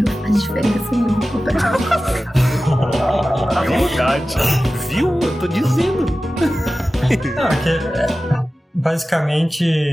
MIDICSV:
0, 0, Header, 1, 6, 480
1, 0, Start_track
1, 0, Key_signature, 5, "major"
1, 0, Tempo, 572519
1, 56, Time_signature, 4, 2, 24, 8
1, 7006, End_track
2, 0, Start_track
2, 0, Title_t, "Tonewheel organ"
2, 0, Program_c, 0, 16
2, 54, Note_on_c, 0, 66, 88
2, 291, Note_on_c, 0, 70, 89
2, 303, Note_off_c, 0, 66, 0
2, 517, Note_off_c, 0, 70, 0
2, 531, Note_on_c, 0, 68, 76
2, 1012, Note_on_c, 0, 66, 80
2, 1029, Note_off_c, 0, 68, 0
2, 1479, Note_off_c, 0, 66, 0
2, 1489, Note_on_c, 0, 66, 82
2, 1828, Note_off_c, 0, 66, 0
2, 1967, Note_on_c, 0, 63, 84
2, 2208, Note_on_c, 0, 68, 98
2, 2220, Note_off_c, 0, 63, 0
2, 2375, Note_off_c, 0, 68, 0
2, 2396, Note_on_c, 0, 70, 82
2, 2470, Note_off_c, 0, 70, 0
2, 2476, Note_on_c, 0, 68, 68
2, 2543, Note_on_c, 0, 66, 64
2, 2549, Note_off_c, 0, 68, 0
2, 2621, Note_off_c, 0, 66, 0
2, 2624, Note_on_c, 0, 68, 75
2, 2686, Note_on_c, 0, 66, 87
2, 2699, Note_off_c, 0, 68, 0
2, 2939, Note_on_c, 0, 64, 78
2, 2940, Note_off_c, 0, 66, 0
2, 3625, Note_off_c, 0, 64, 0
2, 3656, Note_on_c, 0, 67, 80
2, 3880, Note_off_c, 0, 67, 0
2, 3891, Note_on_c, 0, 66, 88
2, 4117, Note_off_c, 0, 66, 0
2, 4138, Note_on_c, 0, 70, 84
2, 4246, Note_off_c, 0, 70, 0
2, 4384, Note_on_c, 0, 68, 70
2, 4868, Note_on_c, 0, 66, 80
2, 4876, Note_off_c, 0, 68, 0
2, 5350, Note_on_c, 0, 70, 69
2, 5357, Note_off_c, 0, 66, 0
2, 5679, Note_off_c, 0, 70, 0
2, 6037, Note_on_c, 0, 72, 64
2, 6063, Note_off_c, 0, 72, 0
2, 6073, Note_on_c, 0, 73, 88
2, 6189, Note_off_c, 0, 73, 0
2, 6193, Note_on_c, 0, 75, 99
2, 6309, Note_off_c, 0, 75, 0
2, 6316, Note_on_c, 0, 73, 84
2, 6549, Note_on_c, 0, 71, 80
2, 6554, Note_off_c, 0, 73, 0
2, 7006, Note_off_c, 0, 71, 0
2, 7006, End_track
3, 0, Start_track
3, 0, Title_t, "Clean electric guitar"
3, 0, Program_c, 1, 27
3, 533, Note_on_c, 1, 59, 72
3, 538, Note_on_c, 1, 63, 85
3, 542, Note_on_c, 1, 68, 92
3, 544, Note_on_c, 1, 71, 80
3, 656, Note_off_c, 1, 59, 0
3, 658, Note_off_c, 1, 63, 0
3, 660, Note_off_c, 1, 68, 0
3, 662, Note_off_c, 1, 71, 0
3, 1499, Note_on_c, 1, 58, 76
3, 1504, Note_on_c, 1, 61, 71
3, 1504, Note_on_c, 1, 66, 74
3, 1510, Note_on_c, 1, 70, 78
3, 1619, Note_off_c, 1, 58, 0
3, 1622, Note_off_c, 1, 61, 0
3, 1622, Note_off_c, 1, 66, 0
3, 1625, Note_off_c, 1, 70, 0
3, 2459, Note_on_c, 1, 59, 84
3, 2462, Note_on_c, 1, 63, 83
3, 2464, Note_on_c, 1, 66, 73
3, 2466, Note_on_c, 1, 71, 88
3, 2580, Note_off_c, 1, 59, 0
3, 2581, Note_off_c, 1, 63, 0
3, 2582, Note_off_c, 1, 66, 0
3, 2583, Note_off_c, 1, 71, 0
3, 3417, Note_on_c, 1, 59, 72
3, 3421, Note_on_c, 1, 64, 73
3, 3422, Note_on_c, 1, 67, 86
3, 3423, Note_on_c, 1, 71, 89
3, 3538, Note_off_c, 1, 59, 0
3, 3541, Note_off_c, 1, 64, 0
3, 3541, Note_off_c, 1, 67, 0
3, 3542, Note_off_c, 1, 71, 0
3, 4379, Note_on_c, 1, 59, 74
3, 4383, Note_on_c, 1, 63, 80
3, 4385, Note_on_c, 1, 68, 79
3, 4387, Note_on_c, 1, 71, 82
3, 4500, Note_off_c, 1, 59, 0
3, 4502, Note_off_c, 1, 63, 0
3, 4503, Note_off_c, 1, 68, 0
3, 4504, Note_off_c, 1, 71, 0
3, 5336, Note_on_c, 1, 58, 72
3, 5340, Note_on_c, 1, 61, 76
3, 5341, Note_on_c, 1, 66, 77
3, 5345, Note_on_c, 1, 70, 70
3, 5458, Note_off_c, 1, 58, 0
3, 5460, Note_off_c, 1, 61, 0
3, 5461, Note_off_c, 1, 66, 0
3, 5463, Note_off_c, 1, 70, 0
3, 6290, Note_on_c, 1, 59, 79
3, 6294, Note_on_c, 1, 63, 84
3, 6297, Note_on_c, 1, 66, 85
3, 6299, Note_on_c, 1, 71, 87
3, 6415, Note_off_c, 1, 59, 0
3, 6417, Note_off_c, 1, 63, 0
3, 6418, Note_off_c, 1, 66, 0
3, 6420, Note_off_c, 1, 71, 0
3, 7006, End_track
4, 0, Start_track
4, 0, Title_t, "Upright piano"
4, 0, Program_c, 2, 0
4, 52, Note_on_c, 2, 56, 69
4, 53, Note_on_c, 2, 59, 66
4, 58, Note_on_c, 2, 63, 58
4, 62, Note_on_c, 2, 71, 76
4, 273, Note_off_c, 2, 56, 0
4, 274, Note_off_c, 2, 59, 0
4, 276, Note_off_c, 2, 63, 0
4, 278, Note_off_c, 2, 71, 0
4, 409, Note_on_c, 2, 56, 67
4, 413, Note_on_c, 2, 59, 60
4, 414, Note_on_c, 2, 63, 61
4, 417, Note_on_c, 2, 71, 73
4, 632, Note_off_c, 2, 56, 0
4, 634, Note_off_c, 2, 59, 0
4, 634, Note_off_c, 2, 63, 0
4, 636, Note_off_c, 2, 71, 0
4, 770, Note_on_c, 2, 56, 59
4, 776, Note_on_c, 2, 59, 54
4, 780, Note_on_c, 2, 63, 51
4, 782, Note_on_c, 2, 71, 65
4, 993, Note_off_c, 2, 56, 0
4, 996, Note_off_c, 2, 59, 0
4, 998, Note_off_c, 2, 63, 0
4, 999, Note_off_c, 2, 71, 0
4, 1135, Note_on_c, 2, 54, 61
4, 1138, Note_on_c, 2, 58, 58
4, 1142, Note_on_c, 2, 61, 61
4, 1146, Note_on_c, 2, 70, 75
4, 1282, Note_off_c, 2, 54, 0
4, 1284, Note_off_c, 2, 58, 0
4, 1286, Note_off_c, 2, 61, 0
4, 1288, Note_off_c, 2, 70, 0
4, 1372, Note_on_c, 2, 54, 74
4, 1373, Note_on_c, 2, 58, 67
4, 1378, Note_on_c, 2, 61, 66
4, 1381, Note_on_c, 2, 69, 66
4, 1434, Note_off_c, 2, 69, 0
4, 1436, Note_on_c, 2, 70, 80
4, 1740, Note_off_c, 2, 54, 0
4, 1740, Note_off_c, 2, 58, 0
4, 1743, Note_off_c, 2, 61, 0
4, 1772, Note_off_c, 2, 70, 0
4, 1971, Note_on_c, 2, 54, 66
4, 1976, Note_on_c, 2, 59, 58
4, 1979, Note_on_c, 2, 63, 60
4, 1982, Note_on_c, 2, 71, 68
4, 2194, Note_off_c, 2, 54, 0
4, 2196, Note_off_c, 2, 59, 0
4, 2198, Note_off_c, 2, 63, 0
4, 2199, Note_off_c, 2, 71, 0
4, 2333, Note_on_c, 2, 54, 63
4, 2337, Note_on_c, 2, 59, 67
4, 2340, Note_on_c, 2, 63, 61
4, 2345, Note_on_c, 2, 71, 73
4, 2555, Note_off_c, 2, 54, 0
4, 2557, Note_off_c, 2, 59, 0
4, 2558, Note_off_c, 2, 63, 0
4, 2560, Note_off_c, 2, 71, 0
4, 2693, Note_on_c, 2, 54, 56
4, 2694, Note_on_c, 2, 59, 59
4, 2699, Note_on_c, 2, 63, 50
4, 2701, Note_on_c, 2, 71, 71
4, 2915, Note_off_c, 2, 54, 0
4, 2915, Note_off_c, 2, 59, 0
4, 2917, Note_off_c, 2, 63, 0
4, 2919, Note_off_c, 2, 71, 0
4, 3048, Note_on_c, 2, 55, 65
4, 3052, Note_on_c, 2, 59, 63
4, 3056, Note_on_c, 2, 64, 61
4, 3058, Note_on_c, 2, 71, 77
4, 3199, Note_off_c, 2, 55, 0
4, 3201, Note_off_c, 2, 59, 0
4, 3203, Note_off_c, 2, 64, 0
4, 3204, Note_off_c, 2, 71, 0
4, 3288, Note_on_c, 2, 54, 54
4, 3289, Note_on_c, 2, 59, 65
4, 3293, Note_on_c, 2, 64, 61
4, 3297, Note_on_c, 2, 71, 80
4, 3340, Note_on_c, 2, 55, 67
4, 3348, Note_off_c, 2, 54, 0
4, 3659, Note_off_c, 2, 59, 0
4, 3661, Note_off_c, 2, 64, 0
4, 3663, Note_off_c, 2, 71, 0
4, 3684, Note_off_c, 2, 55, 0
4, 3888, Note_on_c, 2, 56, 65
4, 3892, Note_on_c, 2, 59, 61
4, 3896, Note_on_c, 2, 63, 63
4, 3898, Note_on_c, 2, 71, 69
4, 4112, Note_off_c, 2, 56, 0
4, 4114, Note_off_c, 2, 59, 0
4, 4116, Note_off_c, 2, 63, 0
4, 4117, Note_off_c, 2, 71, 0
4, 4247, Note_on_c, 2, 56, 67
4, 4250, Note_on_c, 2, 59, 57
4, 4252, Note_on_c, 2, 63, 55
4, 4256, Note_on_c, 2, 71, 71
4, 4472, Note_off_c, 2, 56, 0
4, 4473, Note_off_c, 2, 59, 0
4, 4474, Note_off_c, 2, 63, 0
4, 4476, Note_off_c, 2, 71, 0
4, 4610, Note_on_c, 2, 56, 61
4, 4614, Note_on_c, 2, 59, 53
4, 4618, Note_on_c, 2, 63, 56
4, 4622, Note_on_c, 2, 71, 66
4, 4833, Note_off_c, 2, 56, 0
4, 4835, Note_off_c, 2, 59, 0
4, 4837, Note_off_c, 2, 63, 0
4, 4839, Note_off_c, 2, 71, 0
4, 4975, Note_on_c, 2, 54, 64
4, 4976, Note_on_c, 2, 58, 66
4, 4979, Note_on_c, 2, 61, 64
4, 4983, Note_on_c, 2, 70, 73
4, 5123, Note_off_c, 2, 54, 0
4, 5123, Note_off_c, 2, 58, 0
4, 5125, Note_off_c, 2, 61, 0
4, 5127, Note_off_c, 2, 70, 0
4, 5214, Note_on_c, 2, 54, 69
4, 5220, Note_on_c, 2, 58, 65
4, 5223, Note_on_c, 2, 61, 67
4, 5226, Note_on_c, 2, 70, 80
4, 5581, Note_off_c, 2, 54, 0
4, 5584, Note_off_c, 2, 58, 0
4, 5586, Note_off_c, 2, 61, 0
4, 5587, Note_off_c, 2, 70, 0
4, 5816, Note_on_c, 2, 54, 78
4, 5818, Note_on_c, 2, 59, 74
4, 5824, Note_on_c, 2, 63, 72
4, 5824, Note_on_c, 2, 71, 92
4, 6036, Note_off_c, 2, 54, 0
4, 6037, Note_off_c, 2, 59, 0
4, 6040, Note_off_c, 2, 63, 0
4, 6040, Note_off_c, 2, 71, 0
4, 6179, Note_on_c, 2, 54, 69
4, 6182, Note_on_c, 2, 59, 58
4, 6185, Note_on_c, 2, 63, 65
4, 6187, Note_on_c, 2, 71, 74
4, 6397, Note_off_c, 2, 54, 0
4, 6399, Note_off_c, 2, 59, 0
4, 6400, Note_off_c, 2, 63, 0
4, 6402, Note_off_c, 2, 71, 0
4, 6537, Note_on_c, 2, 54, 62
4, 6542, Note_on_c, 2, 59, 59
4, 6544, Note_on_c, 2, 63, 54
4, 6548, Note_on_c, 2, 71, 72
4, 6756, Note_off_c, 2, 54, 0
4, 6758, Note_off_c, 2, 59, 0
4, 6760, Note_off_c, 2, 63, 0
4, 6761, Note_off_c, 2, 71, 0
4, 6897, Note_on_c, 2, 55, 65
4, 6899, Note_on_c, 2, 59, 60
4, 6901, Note_on_c, 2, 64, 61
4, 6905, Note_on_c, 2, 71, 75
4, 7006, Note_off_c, 2, 55, 0
4, 7006, Note_off_c, 2, 59, 0
4, 7006, Note_off_c, 2, 64, 0
4, 7006, Note_off_c, 2, 71, 0
4, 7006, End_track
5, 0, Start_track
5, 0, Title_t, "Fingered electric bass"
5, 0, Program_c, 3, 33
5, 57, Note_on_c, 3, 32, 94
5, 252, Note_off_c, 3, 32, 0
5, 301, Note_on_c, 3, 39, 72
5, 495, Note_off_c, 3, 39, 0
5, 541, Note_on_c, 3, 34, 77
5, 833, Note_off_c, 3, 34, 0
5, 902, Note_on_c, 3, 32, 75
5, 998, Note_off_c, 3, 32, 0
5, 1018, Note_on_c, 3, 30, 81
5, 1213, Note_off_c, 3, 30, 0
5, 1260, Note_on_c, 3, 42, 88
5, 1454, Note_off_c, 3, 42, 0
5, 1496, Note_on_c, 3, 40, 89
5, 1692, Note_off_c, 3, 40, 0
5, 1742, Note_on_c, 3, 34, 83
5, 1936, Note_off_c, 3, 34, 0
5, 1980, Note_on_c, 3, 35, 93
5, 2174, Note_off_c, 3, 35, 0
5, 2222, Note_on_c, 3, 30, 70
5, 2416, Note_off_c, 3, 30, 0
5, 2459, Note_on_c, 3, 37, 79
5, 2752, Note_off_c, 3, 37, 0
5, 2824, Note_on_c, 3, 35, 86
5, 2919, Note_off_c, 3, 35, 0
5, 2938, Note_on_c, 3, 40, 94
5, 3231, Note_off_c, 3, 40, 0
5, 3300, Note_on_c, 3, 39, 82
5, 3423, Note_off_c, 3, 39, 0
5, 3423, Note_on_c, 3, 37, 84
5, 3617, Note_off_c, 3, 37, 0
5, 3660, Note_on_c, 3, 31, 80
5, 3855, Note_off_c, 3, 31, 0
5, 3899, Note_on_c, 3, 32, 88
5, 4094, Note_off_c, 3, 32, 0
5, 4142, Note_on_c, 3, 39, 81
5, 4336, Note_off_c, 3, 39, 0
5, 4380, Note_on_c, 3, 39, 82
5, 4618, Note_off_c, 3, 39, 0
5, 4618, Note_on_c, 3, 44, 96
5, 4814, Note_off_c, 3, 44, 0
5, 4863, Note_on_c, 3, 30, 83
5, 5056, Note_off_c, 3, 30, 0
5, 5098, Note_on_c, 3, 30, 77
5, 5196, Note_off_c, 3, 30, 0
5, 5218, Note_on_c, 3, 28, 78
5, 5316, Note_off_c, 3, 28, 0
5, 5343, Note_on_c, 3, 30, 76
5, 5536, Note_off_c, 3, 30, 0
5, 5581, Note_on_c, 3, 34, 85
5, 5775, Note_off_c, 3, 34, 0
5, 5818, Note_on_c, 3, 35, 82
5, 6056, Note_off_c, 3, 35, 0
5, 6056, Note_on_c, 3, 30, 72
5, 6252, Note_off_c, 3, 30, 0
5, 6298, Note_on_c, 3, 37, 83
5, 6591, Note_off_c, 3, 37, 0
5, 6661, Note_on_c, 3, 35, 84
5, 6757, Note_off_c, 3, 35, 0
5, 6783, Note_on_c, 3, 40, 93
5, 6976, Note_off_c, 3, 40, 0
5, 7006, End_track
6, 0, Start_track
6, 0, Title_t, "Drums"
6, 50, Note_on_c, 9, 54, 73
6, 54, Note_on_c, 9, 42, 83
6, 56, Note_on_c, 9, 36, 106
6, 57, Note_on_c, 9, 38, 99
6, 133, Note_off_c, 9, 54, 0
6, 138, Note_off_c, 9, 42, 0
6, 140, Note_off_c, 9, 36, 0
6, 141, Note_off_c, 9, 38, 0
6, 295, Note_on_c, 9, 42, 69
6, 379, Note_off_c, 9, 42, 0
6, 525, Note_on_c, 9, 54, 95
6, 530, Note_on_c, 9, 42, 77
6, 539, Note_on_c, 9, 38, 108
6, 609, Note_off_c, 9, 54, 0
6, 614, Note_off_c, 9, 42, 0
6, 623, Note_off_c, 9, 38, 0
6, 779, Note_on_c, 9, 42, 64
6, 863, Note_off_c, 9, 42, 0
6, 908, Note_on_c, 9, 42, 55
6, 992, Note_off_c, 9, 42, 0
6, 1014, Note_on_c, 9, 42, 74
6, 1023, Note_on_c, 9, 54, 80
6, 1026, Note_on_c, 9, 38, 98
6, 1098, Note_off_c, 9, 42, 0
6, 1107, Note_off_c, 9, 54, 0
6, 1110, Note_off_c, 9, 38, 0
6, 1253, Note_on_c, 9, 42, 68
6, 1260, Note_on_c, 9, 36, 75
6, 1337, Note_off_c, 9, 42, 0
6, 1344, Note_off_c, 9, 36, 0
6, 1384, Note_on_c, 9, 42, 52
6, 1468, Note_off_c, 9, 42, 0
6, 1495, Note_on_c, 9, 54, 81
6, 1503, Note_on_c, 9, 42, 68
6, 1509, Note_on_c, 9, 38, 83
6, 1579, Note_off_c, 9, 54, 0
6, 1587, Note_off_c, 9, 42, 0
6, 1593, Note_off_c, 9, 38, 0
6, 1742, Note_on_c, 9, 42, 60
6, 1743, Note_on_c, 9, 36, 79
6, 1826, Note_off_c, 9, 36, 0
6, 1826, Note_off_c, 9, 42, 0
6, 1980, Note_on_c, 9, 42, 85
6, 1981, Note_on_c, 9, 36, 92
6, 1982, Note_on_c, 9, 54, 81
6, 1984, Note_on_c, 9, 38, 101
6, 2064, Note_off_c, 9, 42, 0
6, 2065, Note_off_c, 9, 36, 0
6, 2066, Note_off_c, 9, 54, 0
6, 2068, Note_off_c, 9, 38, 0
6, 2219, Note_on_c, 9, 42, 68
6, 2303, Note_off_c, 9, 42, 0
6, 2452, Note_on_c, 9, 54, 99
6, 2456, Note_on_c, 9, 42, 83
6, 2465, Note_on_c, 9, 38, 112
6, 2536, Note_off_c, 9, 54, 0
6, 2540, Note_off_c, 9, 42, 0
6, 2549, Note_off_c, 9, 38, 0
6, 2703, Note_on_c, 9, 42, 70
6, 2787, Note_off_c, 9, 42, 0
6, 2825, Note_on_c, 9, 42, 58
6, 2909, Note_off_c, 9, 42, 0
6, 2934, Note_on_c, 9, 42, 67
6, 2943, Note_on_c, 9, 54, 74
6, 2946, Note_on_c, 9, 38, 86
6, 3018, Note_off_c, 9, 42, 0
6, 3027, Note_off_c, 9, 54, 0
6, 3030, Note_off_c, 9, 38, 0
6, 3179, Note_on_c, 9, 42, 64
6, 3181, Note_on_c, 9, 36, 87
6, 3263, Note_off_c, 9, 42, 0
6, 3265, Note_off_c, 9, 36, 0
6, 3418, Note_on_c, 9, 42, 68
6, 3419, Note_on_c, 9, 54, 81
6, 3424, Note_on_c, 9, 38, 83
6, 3502, Note_off_c, 9, 42, 0
6, 3503, Note_off_c, 9, 54, 0
6, 3507, Note_off_c, 9, 38, 0
6, 3652, Note_on_c, 9, 42, 65
6, 3659, Note_on_c, 9, 36, 77
6, 3736, Note_off_c, 9, 42, 0
6, 3743, Note_off_c, 9, 36, 0
6, 3894, Note_on_c, 9, 42, 77
6, 3898, Note_on_c, 9, 36, 87
6, 3898, Note_on_c, 9, 38, 99
6, 3900, Note_on_c, 9, 54, 72
6, 3978, Note_off_c, 9, 42, 0
6, 3981, Note_off_c, 9, 36, 0
6, 3982, Note_off_c, 9, 38, 0
6, 3984, Note_off_c, 9, 54, 0
6, 4131, Note_on_c, 9, 42, 65
6, 4215, Note_off_c, 9, 42, 0
6, 4368, Note_on_c, 9, 42, 84
6, 4372, Note_on_c, 9, 54, 98
6, 4377, Note_on_c, 9, 38, 111
6, 4452, Note_off_c, 9, 42, 0
6, 4456, Note_off_c, 9, 54, 0
6, 4461, Note_off_c, 9, 38, 0
6, 4616, Note_on_c, 9, 42, 66
6, 4700, Note_off_c, 9, 42, 0
6, 4739, Note_on_c, 9, 42, 54
6, 4823, Note_off_c, 9, 42, 0
6, 4847, Note_on_c, 9, 42, 72
6, 4859, Note_on_c, 9, 38, 89
6, 4863, Note_on_c, 9, 54, 76
6, 4931, Note_off_c, 9, 42, 0
6, 4943, Note_off_c, 9, 38, 0
6, 4946, Note_off_c, 9, 54, 0
6, 5087, Note_on_c, 9, 42, 58
6, 5098, Note_on_c, 9, 36, 88
6, 5170, Note_off_c, 9, 42, 0
6, 5182, Note_off_c, 9, 36, 0
6, 5218, Note_on_c, 9, 42, 47
6, 5302, Note_off_c, 9, 42, 0
6, 5340, Note_on_c, 9, 38, 52
6, 5341, Note_on_c, 9, 54, 76
6, 5424, Note_off_c, 9, 38, 0
6, 5425, Note_off_c, 9, 54, 0
6, 5584, Note_on_c, 9, 38, 84
6, 5668, Note_off_c, 9, 38, 0
6, 5698, Note_on_c, 9, 43, 79
6, 5781, Note_off_c, 9, 43, 0
6, 5816, Note_on_c, 9, 42, 80
6, 5819, Note_on_c, 9, 36, 94
6, 5819, Note_on_c, 9, 54, 73
6, 5820, Note_on_c, 9, 38, 100
6, 5900, Note_off_c, 9, 42, 0
6, 5902, Note_off_c, 9, 36, 0
6, 5902, Note_off_c, 9, 54, 0
6, 5904, Note_off_c, 9, 38, 0
6, 6055, Note_on_c, 9, 42, 68
6, 6139, Note_off_c, 9, 42, 0
6, 6290, Note_on_c, 9, 54, 103
6, 6292, Note_on_c, 9, 42, 79
6, 6301, Note_on_c, 9, 38, 111
6, 6374, Note_off_c, 9, 54, 0
6, 6376, Note_off_c, 9, 42, 0
6, 6385, Note_off_c, 9, 38, 0
6, 6540, Note_on_c, 9, 42, 65
6, 6624, Note_off_c, 9, 42, 0
6, 6664, Note_on_c, 9, 42, 56
6, 6748, Note_off_c, 9, 42, 0
6, 6772, Note_on_c, 9, 42, 69
6, 6783, Note_on_c, 9, 54, 81
6, 6784, Note_on_c, 9, 38, 91
6, 6856, Note_off_c, 9, 42, 0
6, 6867, Note_off_c, 9, 54, 0
6, 6868, Note_off_c, 9, 38, 0
6, 7006, End_track
0, 0, End_of_file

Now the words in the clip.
não faz diferença nenhuma pra É verdade. Viu? Eu tô dizendo. Não, é que basicamente